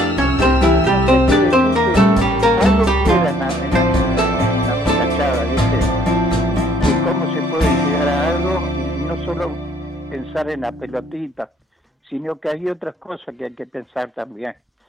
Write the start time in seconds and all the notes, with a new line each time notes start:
Already playing: F2 F3 A3 D4 E4 G4 A4 D5 G5 E6 F6
0.17 C2 C#4 C#5, kick, closed hi-hat
0.39 C2 C3 A3 C4 E4 G4 C5, kick, closed hi-hat
0.61 E3 A3 E4 G4, cross-stick, closed hi-hat
0.83 C2 G4, closed hi-hat
0.87 G3
1.06 C4 C5, kick, closed hi-hat
1.27 E3 A#3 D4 G4 A#4 E5 D6, kick, cross-stick, closed hi-hat
1.31 D4 D5
1.50 C4 C5, closed hi-hat
1.72 A#3, closed hi-hat
1.76 A#4
1.94 A#2 G3 A3 C#4 A4, kick, cross-stick, closed hi-hat
2.16 A1 A2 A5 C#6, kick, closed hi-hat
2.21 G3 G4
2.39 A#4, closed hi-hat
2.43 A#3
2.61 C#2 G3 A#3 C#4, cross-stick, closed hi-hat
2.65 A3 A4
2.83 kick, closed hi-hat
2.87 G3 G4
3.05 D2 D3 F3 C4 E4 F4 C5 D5 E5 D6, kick, closed hi-hat
3.09 F3
3.27 closed hi-hat
3.49 cross-stick, closed hi-hat
3.71 A1 F3 C4 E4 C5, kick, closed hi-hat
3.93 A1 A2, kick, closed hi-hat
4.17 A4, cross-stick, closed hi-hat
4.39 A1 F3 C4 E4, closed hi-hat
4.63 kick, closed hi-hat
4.85 D2 D3 F3 C4 E4, kick, cross-stick, closed hi-hat
4.89 A4
5.10 closed hi-hat
5.33 closed hi-hat
5.57 A1 F3 C4 E4, kick, cross-stick, closed hi-hat
5.81 A1 A2, kick, closed hi-hat
6.06 F3 C4 E4, closed hi-hat
6.31 A1, cross-stick, closed hi-hat
6.56 F3 C4 E4, kick, closed hi-hat
6.81 D2 D3 F3 C5 D5 E5 D6, kick, snare
6.85 C4 E4
7.60 D2 D3 F3, kick, crash
7.64 C4 E4